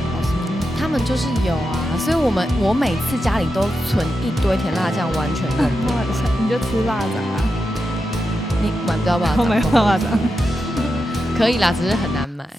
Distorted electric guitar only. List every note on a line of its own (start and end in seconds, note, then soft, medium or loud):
0.00 0.59 E2 medium
0.00 0.61 B2 medium
0.00 0.63 E3 loud
0.60 1.34 E2 medium
0.60 1.35 B2 medium
0.60 1.37 E3 medium
1.35 2.10 E2 loud
1.35 1.75 B2 loud
1.35 1.73 E3 loud
1.73 2.12 B2 medium
1.73 2.14 E3 medium
2.11 2.85 E2 medium
2.11 2.87 B2 medium
2.11 2.88 E3 medium
2.86 3.61 E2 loud
2.86 3.62 B2 loud
2.86 3.64 E3 loud
3.62 4.35 E2 medium
3.62 4.36 B2 medium
3.62 4.39 E3 medium
4.38 5.12 C3 loud
4.38 4.77 G3 loud
4.38 4.75 C4 loud
4.76 5.14 G3 medium
4.76 5.15 C4 medium
5.13 5.86 C3 medium
5.13 5.87 G3 medium
5.13 5.89 C4 medium
5.87 6.61 C3 loud
5.87 6.62 G3 loud
5.87 6.63 C4 loud
6.62 7.35 C3 medium
6.62 7.36 G3 medium
6.62 7.37 C4 medium
7.37 8.10 A2 loud
7.37 7.76 E3 loud
7.37 7.73 A3 loud
7.74 8.11 E3 medium
7.74 8.13 A3 medium
8.11 8.85 A2 medium
8.11 8.87 E3 medium
8.11 8.88 A3 medium
8.86 9.62 A2 loud
8.86 9.63 E3 loud
8.86 9.65 A3 loud
9.63 10.37 A2 medium
9.63 10.38 E3 medium
9.63 10.38 A3 medium
10.38 11.13 E2 loud
10.38 10.77 B2 loud
10.38 10.75 E3 loud
10.75 11.14 B2 medium
10.75 11.16 E3 medium
11.13 11.87 E2 medium
11.13 11.88 B2 medium
11.13 11.91 E3 medium
11.88 12.24 E2 medium
11.88 12.24 B2 loud
11.88 12.24 E3 loud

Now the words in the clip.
好神秘。他们就是有啊，所以我们我每次家里都存一堆甜辣酱，完全用不完。你就吃蚂蚱啊？你买不到吧？我买不到蚂蚱，可以啦，只是很难买。